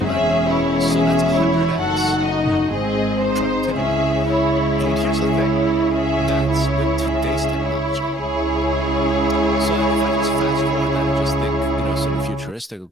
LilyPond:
<<
  \new Staff \with { instrumentName = "Violin section" } { \time 4/4 \key cis \minor \tempo 4 = 55 e''8 cis''8 e''8 cis''8 fis''8 dis''8 dis''8 bis'8 | e''8 cis''8 e''8 cis''8 e''8 cis''8 e''8 cis''8 | cis''1 | }
  \new Staff \with { instrumentName = "Violin section" } { \time 4/4 \key cis \minor gis'8 e'8 gis'8 e'8 a'8 fis'8 gis'8 bis'8 | gis'8 e'8 gis'8 e'8 gis'8 e'8 gis'8 e'8 | gis'1 | }
  \new Staff \with { instrumentName = "Viola section" } { \time 4/4 \key cis \minor cis'8 e'8 cis'8 e'8 fis'8 dis'8 bis8 dis'8 | cis'8 e'8 cis'8 e'8 cis'8 e'8 cis'8 e'8 | e'1 | }
  \new Staff \with { instrumentName = "French horn section" } { \time 4/4 \key cis \minor << { cis'2 dis'4 bis4 | e'2.~ e'8 r8 | e'1 | } \\ { gis2 a4 gis4~ | gis2.~ gis8 r8 | gis1 | } >> }
  \new Staff \with { instrumentName = "Cello section" } { \clef bass \time 4/4 \key cis \minor e,2 fis,4 gis,4 | cis2.~ cis8. r16 | cis1 | }
  \new Staff \with { instrumentName = "Double bass section" } { \clef bass \time 4/4 \key cis \minor e,,2 fis,,4 gis,,4 | cis,2.~ cis,8. r16 | cis,1 | }
>>